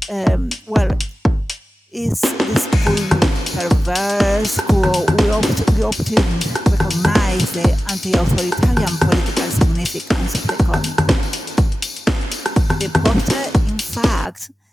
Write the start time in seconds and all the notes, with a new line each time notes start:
0.02 open hi-hat
0.27 kick
0.51 open hi-hat
0.76 kick
0.90 kick
1.00 open hi-hat
1.25 kick
1.50 open hi-hat
2.23 snare
2.40 snare
2.56 snare
2.73 kick, closed hi-hat, crash, tambourine
2.86 cross-stick, closed hi-hat, tambourine, high conga
2.97 open hi-hat, tambourine
3.11 cross-stick, closed hi-hat, tambourine, high conga
3.22 kick, snare, closed hi-hat, tambourine
3.36 closed hi-hat, tambourine
3.46 open hi-hat, tambourine
3.60 closed hi-hat, tambourine
3.70 kick, closed hi-hat, tambourine
3.85 closed hi-hat
3.95 open hi-hat, tambourine
4.10 closed hi-hat, tambourine
4.20 kick, snare, closed hi-hat
4.34 closed hi-hat
4.45 open hi-hat, tambourine
4.58 cross-stick, closed hi-hat, tambourine
4.69 kick, closed hi-hat, tambourine
4.83 cross-stick, closed hi-hat, tambourine, high conga
4.94 open hi-hat, tambourine
5.08 cross-stick, closed hi-hat, tambourine, high conga
5.18 kick, snare, closed hi-hat, tambourine
5.32 open hi-hat, tambourine
5.43 snare, open hi-hat, tambourine
5.57 closed hi-hat, tambourine
5.67 kick, closed hi-hat, tambourine
5.82 closed hi-hat
5.92 open hi-hat, tambourine
6.06 closed hi-hat, tambourine
6.17 kick, snare, closed hi-hat, tambourine
6.31 closed hi-hat
6.41 open hi-hat, tambourine
6.55 cross-stick, closed hi-hat, tambourine
6.66 kick, closed hi-hat, tambourine
6.80 cross-stick, closed hi-hat, tambourine, high conga
6.91 open hi-hat, tambourine
7.05 cross-stick, closed hi-hat, tambourine, high conga
7.15 kick, snare, closed hi-hat, tambourine
7.29 closed hi-hat, tambourine
7.39 open hi-hat, tambourine
7.54 closed hi-hat, tambourine
7.64 kick, closed hi-hat, tambourine
7.78 closed hi-hat
7.89 open hi-hat, tambourine
8.03 closed hi-hat, tambourine
8.13 kick, snare, closed hi-hat, tambourine
8.28 closed hi-hat
8.38 open hi-hat, tambourine
8.52 cross-stick, closed hi-hat, tambourine
8.63 kick, closed hi-hat, tambourine
8.77 cross-stick, closed hi-hat, tambourine, high conga
8.86 open hi-hat, tambourine
9.01 cross-stick, closed hi-hat, tambourine, high conga
9.12 kick, snare, closed hi-hat, tambourine
9.26 open hi-hat, tambourine
9.37 snare, open hi-hat, tambourine
9.51 closed hi-hat, tambourine
9.61 kick, closed hi-hat, tambourine
9.75 closed hi-hat
9.85 open hi-hat, tambourine
10.00 closed hi-hat, tambourine
10.10 kick, snare, closed hi-hat, tambourine
10.24 closed hi-hat
10.35 open hi-hat, tambourine
10.49 cross-stick, closed hi-hat, tambourine
10.59 kick, closed hi-hat, tambourine
10.73 cross-stick, closed hi-hat, tambourine, high conga
10.84 open hi-hat, tambourine
10.98 cross-stick, closed hi-hat, tambourine, high conga
11.09 kick, snare, closed hi-hat, tambourine
11.23 closed hi-hat, tambourine
11.33 open hi-hat, tambourine
11.47 closed hi-hat, tambourine
11.57 kick, closed hi-hat, tambourine
11.72 closed hi-hat
11.82 open hi-hat, tambourine
11.96 closed hi-hat, tambourine
12.07 kick, snare, closed hi-hat
12.21 closed hi-hat
12.31 open hi-hat, tambourine
12.45 cross-stick, closed hi-hat, tambourine
12.56 kick, closed hi-hat, tambourine
12.70 cross-stick, closed hi-hat, tambourine, high conga
12.80 open hi-hat, tambourine
12.95 cross-stick, closed hi-hat, tambourine, high conga
13.05 kick, snare, closed hi-hat, tambourine
13.19 open hi-hat, tambourine
13.30 snare, open hi-hat, tambourine
13.44 closed hi-hat, tambourine
13.55 kick, closed hi-hat, tambourine
13.69 closed hi-hat
13.79 open hi-hat, tambourine
13.93 closed hi-hat, tambourine
14.03 kick, snare, closed hi-hat, tambourine
14.18 closed hi-hat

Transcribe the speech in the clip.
Um, well, is this cool perverse cool we, opt, we often recognize the anti-authoritarian political significance of the comic the poster in fact